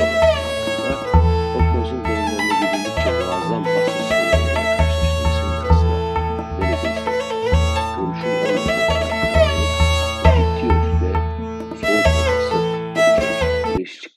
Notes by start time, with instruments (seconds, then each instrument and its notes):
Already playing: tanpura A2 E3
0.00 tanpura A3, violin E5
0.22 violin C#5, tabla na, tabla ge
0.45 tabla te
0.56 tanpura A2
0.67 tabla te
0.79 tabla te
0.90 tabla ke
1.02 tabla te
1.06 violin B4
1.14 tanpura E3, violin A4, tabla tin, tabla ge
1.59 tabla na, tabla ge
1.71 tanpura A3
2.05 violin E5, tabla na, tabla ge
2.16 violin A5
2.27 tanpura A3, violin G#5
2.39 violin B5
2.50 violin A5, tabla na
2.62 violin E5
2.73 violin G#5
2.85 tanpura A2, violin C#5
2.97 violin E5, tabla tin, tabla ge
3.09 violin B4
3.20 violin C#5
3.32 violin A5
3.41 tanpura E3, tabla tin
3.65 violin B4, tabla na
3.87 violin C#5, tabla te
4.00 tanpura A3, tabla te
4.10 violin E5, tabla ke
4.22 tabla te
4.33 violin C#5, tabla tin, tabla ge
4.56 tanpura A3, violin E5, tabla na
4.79 violin C#5, tabla na, tabla ge
5.02 tabla ge
5.15 tanpura A2
5.25 tabla na, tabla ge
5.47 tabla ge
5.64 violin B4
5.69 tanpura E3, violin A4, tabla tin, tabla ge
6.16 tabla na, tabla ge
6.29 tanpura A3
6.39 tabla te
6.50 tabla ge
6.62 violin E5, tabla na, tabla ge
6.73 violin C#5
6.84 tanpura A3, violin E5
6.97 violin C#5
7.07 violin B4, tabla na
7.20 violin C#5
7.31 violin A4
7.41 tanpura A2, violin B4
7.52 violin C#5, tabla tin, tabla ge
7.76 violin A5
7.98 tanpura E3, tabla tin
8.21 violin B4, tabla na
8.43 violin C#5, tabla te
8.49 violin B4
8.55 tanpura A3, violin C#5, tabla te
8.66 violin E5, tabla ke
8.77 tabla te
8.88 violin C#5, tabla tin, tabla ge
8.95 violin E5
9.01 violin C#5
9.12 tanpura A3, violin E5, tabla na
9.23 tabla ke
9.34 violin C#5, tabla na, tabla ge
9.57 tabla ge
9.69 tanpura A2
9.80 tabla na, tabla ge
10.02 tabla te
10.25 tanpura E3, violin A4, tabla tin, tabla ge
10.70 tabla na, tabla ge
10.82 tanpura A3
10.92 tabla ge
11.15 tabla na, tabla ge
11.38 tanpura A3
11.60 tabla te
11.71 tabla te
11.83 violin E5, tabla ke
11.94 tanpura A2, tabla te
12.05 violin C#5, tabla tin, tabla ge
12.28 violin B4, tabla na
12.51 tanpura E3, violin A4, tabla tin
12.74 tabla na
12.96 violin E5, tabla te
13.07 tanpura A3, tabla te
13.18 violin C#5, tabla ke
13.30 tabla te
13.41 violin B4, tabla tin, tabla ge
13.64 tanpura A3, violin A4, tabla na